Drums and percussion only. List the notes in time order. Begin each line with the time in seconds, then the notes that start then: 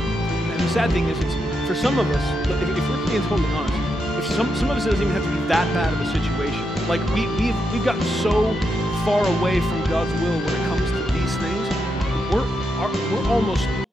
0.29 open hi-hat
0.59 snare, open hi-hat
0.90 kick, open hi-hat
1.21 kick, open hi-hat
1.53 open hi-hat
1.83 snare, open hi-hat
2.13 kick, open hi-hat
2.44 kick, open hi-hat
2.76 open hi-hat
3.07 snare, open hi-hat
3.38 kick, open hi-hat
3.68 kick, open hi-hat
4.00 open hi-hat
4.31 snare, open hi-hat
4.61 kick, open hi-hat
4.91 kick, open hi-hat
5.23 open hi-hat
5.53 snare, open hi-hat
5.84 kick, open hi-hat
6.15 kick, open hi-hat
6.47 open hi-hat
6.77 snare, open hi-hat
7.08 kick, open hi-hat
7.38 kick, open hi-hat
7.70 open hi-hat
8.01 snare, open hi-hat
8.31 kick, open hi-hat
8.62 kick, open hi-hat
8.93 open hi-hat
9.24 snare, open hi-hat
9.55 kick, open hi-hat
9.86 kick, open hi-hat
10.17 open hi-hat
10.48 snare, open hi-hat
10.78 kick, open hi-hat
11.09 kick, open hi-hat
11.40 open hi-hat
11.71 snare, open hi-hat
12.01 kick, open hi-hat
12.32 kick, open hi-hat
12.63 open hi-hat
12.94 snare, open hi-hat
13.25 kick, open hi-hat
13.55 kick, open hi-hat